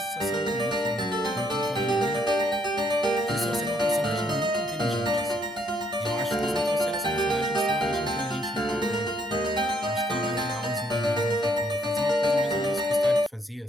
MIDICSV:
0, 0, Header, 1, 2, 480
1, 0, Start_track
1, 0, Key_signature, -2, "minor"
1, 0, Tempo, 511073
1, 206, Time_signature, 6, 3, 24, 8
1, 4520, Tempo, 502092
1, 5954, Key_signature, -2, "major"
1, 8840, Tempo, 528634
1, 12410, End_track
2, 0, Start_track
2, 0, Title_t, "Harpsichord"
2, 0, Program_c, 0, 6
2, 0, Note_on_c, 0, 79, 56
2, 191, Note_on_c, 0, 43, 67
2, 194, Note_on_c, 0, 82, 82
2, 199, Note_off_c, 0, 79, 0
2, 317, Note_on_c, 0, 70, 55
2, 327, Note_off_c, 0, 82, 0
2, 433, Note_off_c, 0, 43, 0
2, 437, Note_on_c, 0, 58, 53
2, 438, Note_on_c, 0, 82, 54
2, 450, Note_off_c, 0, 70, 0
2, 561, Note_on_c, 0, 74, 57
2, 570, Note_off_c, 0, 82, 0
2, 669, Note_on_c, 0, 62, 58
2, 669, Note_on_c, 0, 70, 60
2, 693, Note_off_c, 0, 74, 0
2, 697, Note_off_c, 0, 58, 0
2, 795, Note_on_c, 0, 82, 58
2, 807, Note_off_c, 0, 70, 0
2, 851, Note_off_c, 0, 62, 0
2, 924, Note_off_c, 0, 82, 0
2, 926, Note_on_c, 0, 42, 69
2, 926, Note_on_c, 0, 81, 68
2, 1050, Note_on_c, 0, 69, 60
2, 1055, Note_off_c, 0, 81, 0
2, 1162, Note_off_c, 0, 42, 0
2, 1170, Note_on_c, 0, 60, 53
2, 1174, Note_on_c, 0, 84, 75
2, 1178, Note_off_c, 0, 69, 0
2, 1288, Note_on_c, 0, 74, 60
2, 1300, Note_off_c, 0, 84, 0
2, 1410, Note_on_c, 0, 69, 58
2, 1413, Note_on_c, 0, 62, 54
2, 1418, Note_off_c, 0, 74, 0
2, 1425, Note_off_c, 0, 60, 0
2, 1530, Note_on_c, 0, 84, 63
2, 1539, Note_off_c, 0, 69, 0
2, 1588, Note_off_c, 0, 62, 0
2, 1650, Note_on_c, 0, 43, 73
2, 1650, Note_on_c, 0, 79, 65
2, 1653, Note_off_c, 0, 84, 0
2, 1771, Note_on_c, 0, 67, 56
2, 1780, Note_off_c, 0, 79, 0
2, 1886, Note_off_c, 0, 43, 0
2, 1890, Note_on_c, 0, 58, 53
2, 1894, Note_on_c, 0, 82, 76
2, 1900, Note_off_c, 0, 67, 0
2, 2014, Note_on_c, 0, 74, 61
2, 2021, Note_off_c, 0, 82, 0
2, 2130, Note_on_c, 0, 67, 61
2, 2132, Note_on_c, 0, 62, 62
2, 2140, Note_off_c, 0, 74, 0
2, 2144, Note_off_c, 0, 58, 0
2, 2248, Note_on_c, 0, 82, 56
2, 2258, Note_off_c, 0, 67, 0
2, 2367, Note_on_c, 0, 79, 69
2, 2377, Note_off_c, 0, 82, 0
2, 2385, Note_off_c, 0, 62, 0
2, 2484, Note_on_c, 0, 67, 61
2, 2496, Note_off_c, 0, 79, 0
2, 2607, Note_on_c, 0, 62, 59
2, 2607, Note_on_c, 0, 82, 61
2, 2615, Note_off_c, 0, 67, 0
2, 2727, Note_on_c, 0, 74, 65
2, 2736, Note_off_c, 0, 82, 0
2, 2849, Note_on_c, 0, 67, 61
2, 2850, Note_on_c, 0, 58, 62
2, 2855, Note_off_c, 0, 74, 0
2, 2861, Note_off_c, 0, 62, 0
2, 2973, Note_on_c, 0, 82, 65
2, 2975, Note_off_c, 0, 67, 0
2, 3084, Note_on_c, 0, 77, 69
2, 3086, Note_on_c, 0, 46, 79
2, 3089, Note_off_c, 0, 58, 0
2, 3091, Note_off_c, 0, 82, 0
2, 3209, Note_on_c, 0, 65, 63
2, 3211, Note_off_c, 0, 77, 0
2, 3317, Note_on_c, 0, 58, 59
2, 3317, Note_on_c, 0, 82, 78
2, 3318, Note_off_c, 0, 46, 0
2, 3334, Note_off_c, 0, 65, 0
2, 3446, Note_on_c, 0, 74, 67
2, 3447, Note_off_c, 0, 82, 0
2, 3565, Note_on_c, 0, 65, 72
2, 3566, Note_on_c, 0, 62, 63
2, 3572, Note_off_c, 0, 74, 0
2, 3573, Note_off_c, 0, 58, 0
2, 3673, Note_on_c, 0, 82, 69
2, 3691, Note_off_c, 0, 65, 0
2, 3738, Note_off_c, 0, 62, 0
2, 3795, Note_on_c, 0, 45, 85
2, 3796, Note_on_c, 0, 77, 71
2, 3799, Note_off_c, 0, 82, 0
2, 3922, Note_on_c, 0, 65, 66
2, 3926, Note_off_c, 0, 77, 0
2, 4030, Note_off_c, 0, 45, 0
2, 4031, Note_on_c, 0, 63, 61
2, 4032, Note_on_c, 0, 84, 86
2, 4047, Note_off_c, 0, 65, 0
2, 4150, Note_on_c, 0, 75, 68
2, 4162, Note_off_c, 0, 84, 0
2, 4269, Note_on_c, 0, 65, 66
2, 4281, Note_off_c, 0, 75, 0
2, 4287, Note_off_c, 0, 63, 0
2, 4395, Note_on_c, 0, 84, 66
2, 4400, Note_off_c, 0, 65, 0
2, 4505, Note_on_c, 0, 46, 84
2, 4509, Note_on_c, 0, 77, 78
2, 4517, Note_off_c, 0, 84, 0
2, 4628, Note_on_c, 0, 65, 67
2, 4641, Note_off_c, 0, 77, 0
2, 4746, Note_off_c, 0, 46, 0
2, 4755, Note_on_c, 0, 62, 62
2, 4755, Note_on_c, 0, 82, 89
2, 4761, Note_off_c, 0, 65, 0
2, 4868, Note_on_c, 0, 74, 70
2, 4884, Note_off_c, 0, 82, 0
2, 4986, Note_on_c, 0, 65, 71
2, 5000, Note_off_c, 0, 74, 0
2, 5010, Note_off_c, 0, 62, 0
2, 5104, Note_on_c, 0, 82, 68
2, 5119, Note_off_c, 0, 65, 0
2, 5238, Note_off_c, 0, 82, 0
2, 5240, Note_on_c, 0, 77, 79
2, 5352, Note_on_c, 0, 65, 70
2, 5366, Note_off_c, 0, 77, 0
2, 5473, Note_on_c, 0, 82, 66
2, 5481, Note_off_c, 0, 65, 0
2, 5585, Note_on_c, 0, 74, 76
2, 5602, Note_off_c, 0, 82, 0
2, 5706, Note_on_c, 0, 62, 67
2, 5708, Note_on_c, 0, 65, 75
2, 5717, Note_off_c, 0, 74, 0
2, 5829, Note_on_c, 0, 82, 73
2, 5838, Note_off_c, 0, 65, 0
2, 5949, Note_off_c, 0, 62, 0
2, 5951, Note_off_c, 0, 82, 0
2, 5952, Note_on_c, 0, 38, 86
2, 5952, Note_on_c, 0, 77, 84
2, 6066, Note_on_c, 0, 65, 69
2, 6078, Note_off_c, 0, 77, 0
2, 6184, Note_off_c, 0, 38, 0
2, 6188, Note_on_c, 0, 62, 66
2, 6190, Note_on_c, 0, 81, 91
2, 6195, Note_off_c, 0, 65, 0
2, 6299, Note_on_c, 0, 74, 71
2, 6317, Note_off_c, 0, 81, 0
2, 6419, Note_on_c, 0, 65, 74
2, 6432, Note_off_c, 0, 74, 0
2, 6442, Note_off_c, 0, 62, 0
2, 6548, Note_on_c, 0, 81, 76
2, 6552, Note_off_c, 0, 65, 0
2, 6654, Note_on_c, 0, 39, 91
2, 6656, Note_on_c, 0, 79, 105
2, 6670, Note_off_c, 0, 81, 0
2, 6782, Note_on_c, 0, 67, 73
2, 6789, Note_off_c, 0, 79, 0
2, 6893, Note_off_c, 0, 39, 0
2, 6898, Note_on_c, 0, 58, 63
2, 6900, Note_on_c, 0, 79, 66
2, 6911, Note_off_c, 0, 67, 0
2, 7018, Note_on_c, 0, 70, 75
2, 7030, Note_off_c, 0, 79, 0
2, 7137, Note_on_c, 0, 67, 69
2, 7142, Note_on_c, 0, 63, 60
2, 7149, Note_off_c, 0, 70, 0
2, 7155, Note_off_c, 0, 58, 0
2, 7267, Note_on_c, 0, 79, 73
2, 7269, Note_off_c, 0, 67, 0
2, 7318, Note_off_c, 0, 63, 0
2, 7385, Note_on_c, 0, 39, 90
2, 7386, Note_on_c, 0, 77, 76
2, 7389, Note_off_c, 0, 79, 0
2, 7499, Note_on_c, 0, 65, 67
2, 7515, Note_off_c, 0, 77, 0
2, 7622, Note_off_c, 0, 39, 0
2, 7630, Note_on_c, 0, 81, 91
2, 7632, Note_off_c, 0, 65, 0
2, 7632, Note_on_c, 0, 60, 60
2, 7748, Note_on_c, 0, 72, 66
2, 7757, Note_off_c, 0, 81, 0
2, 7860, Note_on_c, 0, 65, 72
2, 7876, Note_off_c, 0, 72, 0
2, 7884, Note_off_c, 0, 60, 0
2, 7979, Note_on_c, 0, 81, 71
2, 7992, Note_off_c, 0, 65, 0
2, 8105, Note_off_c, 0, 81, 0
2, 8106, Note_on_c, 0, 38, 84
2, 8108, Note_on_c, 0, 77, 75
2, 8227, Note_on_c, 0, 65, 70
2, 8234, Note_off_c, 0, 77, 0
2, 8340, Note_off_c, 0, 38, 0
2, 8349, Note_on_c, 0, 58, 58
2, 8350, Note_on_c, 0, 82, 92
2, 8354, Note_off_c, 0, 65, 0
2, 8461, Note_on_c, 0, 70, 73
2, 8476, Note_off_c, 0, 82, 0
2, 8587, Note_on_c, 0, 65, 69
2, 8594, Note_off_c, 0, 70, 0
2, 8604, Note_off_c, 0, 58, 0
2, 8702, Note_on_c, 0, 82, 65
2, 8719, Note_off_c, 0, 65, 0
2, 8822, Note_on_c, 0, 39, 85
2, 8822, Note_on_c, 0, 75, 73
2, 8832, Note_off_c, 0, 82, 0
2, 8944, Note_on_c, 0, 63, 60
2, 8953, Note_off_c, 0, 75, 0
2, 9051, Note_on_c, 0, 60, 58
2, 9055, Note_on_c, 0, 79, 82
2, 9057, Note_off_c, 0, 39, 0
2, 9073, Note_off_c, 0, 63, 0
2, 9167, Note_on_c, 0, 72, 60
2, 9187, Note_off_c, 0, 79, 0
2, 9290, Note_on_c, 0, 63, 65
2, 9301, Note_off_c, 0, 72, 0
2, 9308, Note_off_c, 0, 60, 0
2, 9420, Note_on_c, 0, 79, 63
2, 9467, Note_off_c, 0, 63, 0
2, 9537, Note_on_c, 0, 41, 74
2, 9540, Note_on_c, 0, 75, 73
2, 9541, Note_off_c, 0, 79, 0
2, 9655, Note_on_c, 0, 63, 60
2, 9667, Note_off_c, 0, 75, 0
2, 9773, Note_off_c, 0, 41, 0
2, 9783, Note_on_c, 0, 81, 74
2, 9785, Note_off_c, 0, 63, 0
2, 9785, Note_on_c, 0, 60, 57
2, 9897, Note_on_c, 0, 72, 61
2, 9910, Note_off_c, 0, 81, 0
2, 10019, Note_on_c, 0, 63, 55
2, 10027, Note_off_c, 0, 72, 0
2, 10038, Note_off_c, 0, 60, 0
2, 10145, Note_on_c, 0, 81, 55
2, 10149, Note_off_c, 0, 63, 0
2, 10267, Note_off_c, 0, 81, 0
2, 10268, Note_on_c, 0, 46, 66
2, 10269, Note_on_c, 0, 74, 63
2, 10388, Note_on_c, 0, 62, 53
2, 10395, Note_off_c, 0, 74, 0
2, 10502, Note_off_c, 0, 46, 0
2, 10504, Note_on_c, 0, 58, 54
2, 10506, Note_on_c, 0, 82, 72
2, 10515, Note_off_c, 0, 62, 0
2, 10632, Note_on_c, 0, 70, 54
2, 10635, Note_off_c, 0, 82, 0
2, 10744, Note_on_c, 0, 62, 61
2, 10759, Note_off_c, 0, 70, 0
2, 10761, Note_off_c, 0, 58, 0
2, 10869, Note_on_c, 0, 82, 59
2, 10878, Note_off_c, 0, 62, 0
2, 10991, Note_on_c, 0, 74, 59
2, 10999, Note_off_c, 0, 82, 0
2, 11113, Note_on_c, 0, 62, 57
2, 11121, Note_off_c, 0, 74, 0
2, 11224, Note_off_c, 0, 62, 0
2, 11235, Note_on_c, 0, 62, 50
2, 11235, Note_on_c, 0, 82, 53
2, 11348, Note_on_c, 0, 70, 57
2, 11366, Note_off_c, 0, 82, 0
2, 11465, Note_off_c, 0, 62, 0
2, 11476, Note_on_c, 0, 62, 54
2, 11477, Note_on_c, 0, 58, 52
2, 11485, Note_off_c, 0, 70, 0
2, 11603, Note_on_c, 0, 82, 55
2, 11610, Note_off_c, 0, 62, 0
2, 11712, Note_off_c, 0, 82, 0
2, 11723, Note_on_c, 0, 82, 71
2, 11725, Note_off_c, 0, 58, 0
2, 11726, Note_on_c, 0, 43, 60
2, 11845, Note_on_c, 0, 74, 50
2, 11852, Note_off_c, 0, 82, 0
2, 11959, Note_off_c, 0, 43, 0
2, 11967, Note_on_c, 0, 62, 41
2, 11970, Note_on_c, 0, 82, 46
2, 11972, Note_off_c, 0, 74, 0
2, 12090, Note_on_c, 0, 74, 49
2, 12094, Note_off_c, 0, 82, 0
2, 12189, Note_off_c, 0, 62, 0
2, 12200, Note_on_c, 0, 62, 47
2, 12212, Note_off_c, 0, 74, 0
2, 12315, Note_on_c, 0, 74, 49
2, 12325, Note_off_c, 0, 62, 0
2, 12410, Note_off_c, 0, 74, 0
2, 12410, End_track
0, 0, End_of_file